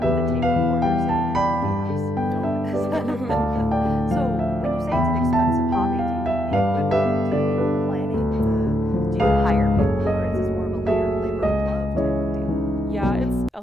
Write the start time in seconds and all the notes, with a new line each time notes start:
0.02 E2 G4 B4 E5
0.28 B2
0.42 B4 F5
0.56 E3
0.82 G3 G5
1.09 A5
1.35 D5 G5 B5
1.62 G2
1.89 D3
2.16 B3 G5
2.43 D4 E5
2.73 G4 B4 D5
3.29 D2 D5 F5 A5
3.56 A2
3.71 D5 G5
3.85 D3
4.11 F3 F5
4.39 E5
4.64 D5
4.92 E2 E5 G5 B5
5.20 B2
5.33 E5 A5
5.47 E3
5.72 G3 G5
5.99 F5
6.26 E5
6.51 G2 B4 D5 F5
6.77 D3
6.91 G4 B4 E5
7.04 B3
7.32 D3 D5
7.58 D4 G4 B4
8.13 D2
8.39 A2
8.66 D3
8.94 F3
9.20 C#2 G#4 B4 F5
9.50 G#2
9.76 F#1 F#2 G#4 A4 C#5
10.05 G#4 A4 D#5
10.33 F#3 A3 F#4
10.87 F#3 A3 F#4 G#4 A4 E5
11.41 C#2 G#4 D#5
11.95 E3 C#4 E4 G#4 C#5 D#5
12.48 E3 C#4 D#4
13.03 B1 B2